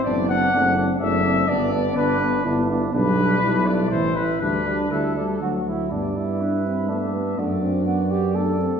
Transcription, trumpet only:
\new Staff \with { instrumentName = "Trumpet" } { \time 3/4 \key g \major \tempo 4 = 123 d''8 fis''4 r8 e''4 | d''4 b'4 r4 | b'4. d''8 c''8 b'8 | b'4 a'4 r4 |
d''4 b'4 e''4 | d''2. | }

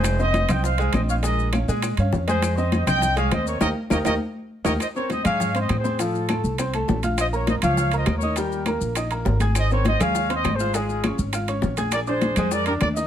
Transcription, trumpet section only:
\new Staff \with { instrumentName = "Trumpet section" } { \time 4/4 \key aes \major \tempo 4 = 202 <aes' c''>8 <c'' ees''>4 <ees'' g''>8 <c'' f''>4 <c'' ees''>8 <des'' f''>8 | <bes' ees''>4 r2 r8 <aes' c''>8~ | <aes' c''>8 <c'' ees''>4 <ees'' g''>4 <des'' f''>8 <c'' ees''>8 <bes' des''>8 | <bes' des'' ees''>8 r8 <bes' des'' ees''>8 <bes' des'' ees''>8 r4. <bes' des'' ees''>8 |
<c'' ees''>8 <bes' des''>8 <c'' ees''>8 <des'' f''>8~ \tuplet 3/2 { <des'' f''>4 <c'' ees''>8~ <c'' ees''>8 <aes' c''>4 } | <f' a'>4. r2 r8 | <c'' ees''>8 <bes' des''>8 <c'' ees''>8 <des'' f''>8~ \tuplet 3/2 { <des'' f''>4 <c'' ees''>8~ <c'' ees''>8 <bes' des''>4 } | <g' bes'>4. r2 r8 |
<c'' ees''>8 <bes' des''>8 <c'' ees''>8 <des'' f''>8~ \tuplet 3/2 { <des'' f''>4 <c'' ees''>8~ <c'' ees''>8 <aes' c''>4 } | <f' aes'>4. r2 r8 | <bes' d''>8 <aes' c''>4. <bes' d''>8 <g' bes'>8 <bes' d''>8 <bes' ees''>8 | }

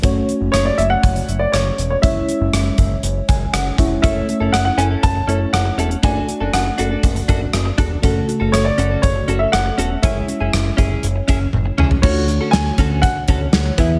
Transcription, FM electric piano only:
\new Staff \with { instrumentName = "FM electric piano" } { \time 4/4 \key d \lydian \tempo 4 = 120 << { r1 | r2 r8 gis''8 fis''8 e''8 | r1 | r1 |
r1 | r1 | d4. r2 e8 | } \\ { <a cis' fis' cis''>1 | <gis cis' e' cis''>2.~ <gis cis' e' cis''>8 <gis cis' e' cis''>8 | <a cis' e' cis''>2~ <a cis' e' cis''>8 <a cis' e' cis''>4. | <a d' fis' d''>1 |
<cis a fis' a'>1 | <gis cis' e' cis''>1 | <a d' eis' fis' cis''>2.~ <a d' eis' fis' cis''>8 <b e' gis' e''>8 | } >> }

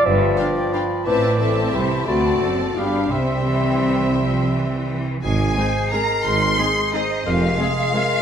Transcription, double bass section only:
\new Staff \with { instrumentName = "Double bass section" } { \clef bass \time 3/4 \key c \major \tempo 4 = 174 g,,4 r2 | a,,2 c,4 | d,4 fis,,4 g,,4 | c,2.~ |
c,2~ c,8 r8 | \key aes \major aes,,4 r2 | aes,,4 r2 | f,,4 r2 | }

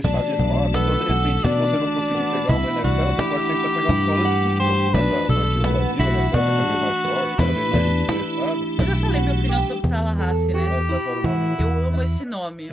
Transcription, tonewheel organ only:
\new Staff \with { instrumentName = "Tonewheel organ" } { \time 7/8 \key e \minor \tempo 4 = 86 <e a d' fis'>2.~ <e a d' fis'>8 | <e a d' fis''>2.~ <e a d' fis''>8 | <e a d' fis'>2.~ <e a d' fis'>8 | <e a d' g'>2.~ <e a d' g'>8 |
r2. r8 | }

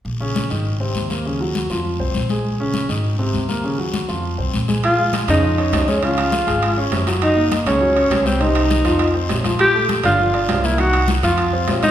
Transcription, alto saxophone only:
\new Staff \with { instrumentName = "Alto saxophone" } { \time 4/4 \key bes \minor \tempo 4 = 202 r1 | r1 | r1 | r1 |
f'4 r8 ees'2 des'8 | f'2. r4 | ees'4 r8 des'2 c'8 | ees'2. r4 |
g'4 r8 f'2 e'8 | ges'4 r8 f'2 ees'8 | }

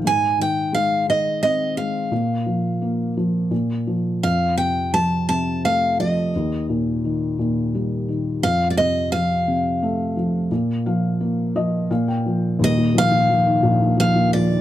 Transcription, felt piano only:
<<
  \new Staff \with { instrumentName = "Felt piano" } { \time 3/4 \key ees \major \tempo 4 = 86 r2. | r2. | r2. | r2. |
r2. | r8 f''4 ees''8 f''16 g''8. | r2. | }
  \new Staff \with { instrumentName = "Felt piano" } { \clef bass \time 3/4 \key ees \major aes,8 ees8 aes8 ees8 c'8 aes8 | bes,8 f8 bes8 f8 bes,8 f8 | f,8 c8 f8 c8 a8 f8 | ees,8 bes,8 ees8 bes,8 g8 ees8 |
f,8 c8 f8 c8 a8 f8 | bes,8 f8 bes8 f8 bes,8 f8 | <ees,, ees,>16 bes,16 f16 bes,16 f16 ees16 <bes,, bes,>16 bes,16 f16 bes,16 f16 ees16 | }
>>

